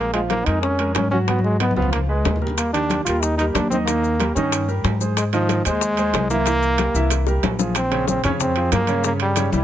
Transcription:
Already playing: upright bass A#1, trombone A#3
0.13 grand piano F3 F4 F5, trombone G#3, high conga, high timbale
0.30 trombone A#3, high bongo, high conga, high timbale, low timbale
0.46 upright bass F2, grand piano G#3 G#4 A#4, trombone D#4, high timbale
0.62 trombone C#4, high bongo, high conga
0.79 grand piano G#3 G#4 A#4, high conga, high timbale
0.95 upright bass G#2, trombone C#4, high bongo, low bongo, high conga, high timbale, low timbale
1.11 grand piano F#3 F#4 F#5, trombone C#4, high conga
1.27 grand piano F#3 F#4 F#5, trombone B3, high bongo, high conga, high timbale
1.39 high conga
1.44 trombone G#3, high bongo
1.60 trombone B3, grand piano B3 B4 D#5, high bongo, high conga, high timbale, low timbale
1.71 high conga
1.76 upright bass C#2, grand piano F3 F4 F5, trombone B3, high bongo
1.82 low conga
1.92 trombone A#3, high bongo, low conga, high timbale
2.09 trombone G#3, grand piano G#3 G#4 B4
2.25 upright bass D#2, high bongo, low bongo, low conga, high timbale, low timbale
2.36 low conga
2.42 grand piano G3 G4 A#4, high bongo
2.47 low conga
2.57 trombone A#3, high bongo, high conga, high timbale, maracas
2.73 grand piano D#3 G4 D5, trombone D4, high conga, high timbale, maracas
2.90 high bongo, high conga, high timbale, low timbale, maracas
3.05 upright bass D#2, grand piano G3 G4 A#4, trombone F4, high timbale, maracas
3.21 trombone D#4, high bongo, high conga, maracas
3.38 grand piano G3 G4 A#4, trombone D#4, high conga, high timbale, maracas
3.54 upright bass D#2, trombone D4, high bongo, low bongo, high conga, high timbale, low timbale, maracas
3.70 grand piano D#3 D#4 D#5, trombone C4, high conga, maracas
3.86 grand piano D#3 D#4 D#5, trombone A#3, high bongo, high conga, high timbale, maracas
4.03 high bongo, high conga, maracas
4.20 grand piano G3 G4 A#4, high bongo, high conga, high timbale, low timbale, maracas
4.35 upright bass G2, grand piano D#3 D#4 D#5, trombone C#4, high bongo, maracas
4.52 high bongo, high conga, high timbale, maracas
4.68 grand piano G3 G4 A#4, high conga, maracas
4.84 upright bass G#2, high bongo, low bongo, high conga, high timbale, low timbale, maracas
5.01 grand piano G#3 G#4 C5, high bongo, high conga, maracas
5.17 trombone G#3, high bongo, high conga, high timbale, maracas
5.33 grand piano D#3 D#4 D#5, trombone F3, high conga, high timbale, maracas
5.49 high bongo, high conga, high timbale, low timbale, maracas
5.65 upright bass D#2, trombone G#3, grand piano G#3 G#4 C5, high conga, high timbale, maracas
5.81 high bongo, high conga, maracas
5.97 grand piano G#3 G#4 C5, high conga, high timbale, maracas
6.13 upright bass C2, high bongo, low bongo, high conga, high timbale, low timbale, maracas
6.30 grand piano E3 E4 E5, trombone A#3, high conga, maracas
6.46 grand piano E3 E4 E5, high bongo, high conga, high timbale, maracas
6.62 high bongo, high conga, maracas
6.78 grand piano G3 G4 A#4, high bongo, high conga, high timbale, low timbale, maracas
6.94 upright bass C2, grand piano E3 E4 E5, high bongo, maracas
7.10 high bongo, high conga, high timbale, maracas
7.27 grand piano G3 G4 A#4, high bongo, high conga, maracas
7.43 upright bass A#1, low bongo, high conga, high timbale, low timbale, maracas
7.59 grand piano F3 F4 G#4, low bongo, high conga, maracas
7.75 trombone C4, high bongo, high timbale, maracas
7.91 grand piano C#3 C#4 C#5, high bongo, high conga, high timbale
8.08 trombone C4, high bongo, high conga, maracas
8.24 upright bass F2, grand piano C#3 C#4 C#5, trombone C#4, high bongo, high conga, low conga, high timbale, maracas
8.40 trombone C4, high bongo, high conga, low conga, maracas
8.56 grand piano F3 F4 G#4, high conga, high timbale
8.72 upright bass G2, trombone A#3, high bongo, low bongo, high conga, high timbale, low timbale, maracas
8.87 grand piano C#3 C#4 C#5, high bongo, high timbale, maracas
9.04 grand piano C#3 C#4 C#5, trombone A#3, high bongo, high conga, maracas
9.20 trombone G3, high bongo, high conga, high timbale
9.36 grand piano C#3 C#4 C#5, high bongo, high conga, high timbale, maracas
9.52 upright bass C2, grand piano E3 E4 G4, trombone G3, high bongo, high conga, maracas

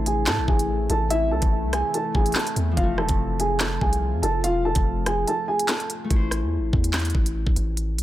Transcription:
Already playing: 808-style bass A1, ambient pad C3 E3 A3 E4, harp A3 E4 C5
0.06 grand piano G#4 G#5, closed hi-hat
0.26 808-style bass A2, grand piano A4 A5, snare, clap, closed hi-hat
0.38 808-style bass A1
0.48 808-style bass A1, grand piano G#4 G#5, kick
0.59 closed hi-hat
0.90 808-style bass A1, grand piano A4 A5, closed hi-hat
1.10 grand piano E4 E5, closed hi-hat
1.31 808-style bass C2, grand piano A4 A5
1.42 808-style bass A1, kick, closed hi-hat
1.63 808-style bass C2
1.73 grand piano G#4 G#5, cross-stick, closed hi-hat
1.94 grand piano A4 A5, closed hi-hat
2.15 808-style bass A1, grand piano G#4 G#5, kick
2.26 closed hi-hat
2.32 grand piano A5, snare, clap, closed hi-hat
2.37 grand piano A4, closed hi-hat
2.47 closed hi-hat
2.56 808-style bass E2, closed hi-hat
2.71 harp F3
2.77 808-style bass F1, ambient pad F3 F4, harp C4, grand piano F4 F5, kick, closed hi-hat
2.83 harp A3
2.98 808-style bass E1, grand piano A4 A5, cross-stick
3.09 808-style bass F1, kick, closed hi-hat
3.40 grand piano G#4 G#5, closed hi-hat
3.60 grand piano A4 A5, snare, clap, closed hi-hat
3.81 808-style bass C2, grand piano G#4 G#5, kick
3.93 closed hi-hat
4.13 808-style bass F2
4.23 808-style bass F1, grand piano A4 A5, closed hi-hat
4.44 808-style bass E1, grand piano F4 F5, closed hi-hat
4.65 grand piano A4 A5
4.75 808-style bass F1, kick, closed hi-hat
5.06 grand piano G#4 G#5, cross-stick, closed hi-hat
5.28 grand piano A4 A5, closed hi-hat
5.48 grand piano G#4 G#5
5.59 closed hi-hat
5.68 grand piano A4, snare, clap, closed hi-hat
5.80 closed hi-hat
5.90 closed hi-hat
6.04 harp A3
6.10 808-style bass A1, harp E4, kick, closed hi-hat
6.16 harp C5
6.31 cross-stick, closed hi-hat
6.42 808-style bass E2
6.58 808-style bass A1
6.73 808-style bass E2, kick
6.84 closed hi-hat
6.93 snare, clap, closed hi-hat
6.99 closed hi-hat
7.05 closed hi-hat
7.10 closed hi-hat
7.15 808-style bass A1, kick
7.26 closed hi-hat
7.47 808-style bass A1, kick
7.56 808-style bass A1, closed hi-hat
7.77 closed hi-hat
7.98 808-style bass C2, closed hi-hat

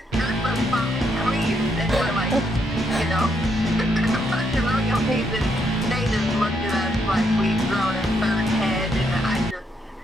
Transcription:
0.13 fingered electric bass A1, distorted electric guitar A2 E3 A3, kick, snare, open hi-hat
0.56 fingered electric bass C2, distorted electric guitar C3 G3 C4, snare, clap, open hi-hat
0.78 clap
1.00 fingered electric bass A1, distorted electric guitar A2 E3 A3, kick, snare, open hi-hat
1.43 fingered electric bass D2, distorted electric guitar D3 A3 D4, snare, clap, open hi-hat
1.67 fingered electric bass A1, distorted electric guitar A2 E3
1.89 fingered electric bass C2, distorted electric guitar C3 G3 C4, kick, snare, open hi-hat
2.09 fingered electric bass A1, distorted electric guitar A2 E3 A3
2.31 fingered electric bass A1, distorted electric guitar A2 E3, snare, clap, open hi-hat
2.55 fingered electric bass D2, distorted electric guitar D3 A3 D4, kick, clap
2.77 snare, open hi-hat
2.98 fingered electric bass E2, distorted electric guitar E3 B3 E4
3.20 snare, clap, open hi-hat
3.43 fingered electric bass A1, distorted electric guitar A2 E3 A3, kick, crash
3.63 fingered electric bass A1, distorted electric guitar A2 E3, snare
3.68 distorted electric guitar A3
4.06 fingered electric bass C2, distorted electric guitar C3 G3, snare, clap, open hi-hat
4.11 distorted electric guitar C4
4.30 clap
4.53 fingered electric bass A1, distorted electric guitar A2 E3 A3, kick, snare, open hi-hat
4.96 fingered electric bass D2, distorted electric guitar D3 A3 D4, snare, clap, open hi-hat
5.17 fingered electric bass A1, distorted electric guitar A2 E3
5.40 fingered electric bass C2, distorted electric guitar C3 G3 C4, kick, snare, open hi-hat
5.60 fingered electric bass A1, distorted electric guitar A2 E3 A3
5.82 fingered electric bass A1, distorted electric guitar A2 E3, snare, clap, open hi-hat
6.05 fingered electric bass D2, distorted electric guitar D3 A3 D4, kick, crash
6.29 snare
6.48 fingered electric bass E2, distorted electric guitar E3 B3 E4
6.70 snare, clap, open hi-hat
6.93 fingered electric bass A1, distorted electric guitar A2 E3 A3, kick
7.14 fingered electric bass A1, distorted electric guitar A2 E3 A3, snare, crash
7.59 fingered electric bass C2, distorted electric guitar C3 G3 C4, snare, clap, open hi-hat
7.82 clap
8.02 fingered electric bass A1, distorted electric guitar A2 E3 A3, kick, snare, open hi-hat
8.47 fingered electric bass D2, distorted electric guitar D3 A3 D4, snare, clap, open hi-hat
8.69 fingered electric bass A1, distorted electric guitar A2 E3
8.92 fingered electric bass C2, distorted electric guitar C3 G3 C4, kick, snare, open hi-hat
9.14 fingered electric bass A1, distorted electric guitar A2 E3 A3
9.36 fingered electric bass A1, distorted electric guitar A2 E3, snare, clap, open hi-hat

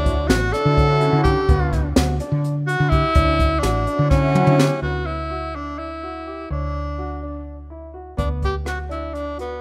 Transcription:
Already playing: fretless electric bass D2, grand piano D4, tenor saxophone D4
0.06 kick, closed hi-hat
0.28 fretless electric bass A1, tenor saxophone F#4, grand piano F#4, snare, closed hi-hat
0.52 grand piano D4, tenor saxophone A4, snare, closed hi-hat
0.65 fretless electric bass D3
0.77 kick, closed hi-hat
1.00 grand piano F#4, closed hi-hat
1.12 fretless electric bass D3
1.23 tenor saxophone G4, grand piano G4, kick, closed hi-hat
1.49 fretless electric bass D2, grand piano B3, kick, closed hi-hat
1.73 kick, snare, closed hi-hat
1.96 fretless electric bass D2, grand piano F#4, snare, closed hi-hat
2.20 grand piano D4, closed hi-hat
2.32 fretless electric bass D3
2.44 closed hi-hat
2.67 tenor saxophone F#4, grand piano F#4, closed hi-hat
2.80 fretless electric bass D3
2.89 tenor saxophone E4, grand piano G4, kick, closed hi-hat
3.15 fretless electric bass D2, grand piano D4, kick, closed hi-hat
3.40 kick, closed hi-hat
3.59 fretless electric bass A1, tenor saxophone D4, snare, closed hi-hat
3.63 grand piano F#4
3.87 grand piano D4, closed hi-hat
3.99 fretless electric bass D3
4.10 tenor saxophone C#4, kick, snare
4.35 grand piano F#4, mid tom
4.47 fretless electric bass D3, mid tom
4.58 grand piano G4, snare
4.82 fretless electric bass D2, grand piano B3, tenor saxophone F#4
5.06 tenor saxophone E4
5.30 grand piano F#4
5.55 grand piano D4, tenor saxophone D4
5.78 tenor saxophone E4
6.03 grand piano F#4
6.27 grand piano G4
6.50 fretless electric bass D2, tenor saxophone D4, grand piano C#5
6.98 grand piano F#4
7.22 grand piano D4
7.70 grand piano E4
7.94 grand piano F#4
8.17 fretless electric bass D2, grand piano B3, tenor saxophone D4, kick, closed hi-hat
8.42 tenor saxophone G4, kick, closed hi-hat
8.65 grand piano F#4, tenor saxophone F#4, cross-stick, closed hi-hat
8.89 grand piano D4, tenor saxophone E4, closed hi-hat
9.14 tenor saxophone D4, closed hi-hat
9.38 tenor saxophone B3, grand piano F#4, closed hi-hat

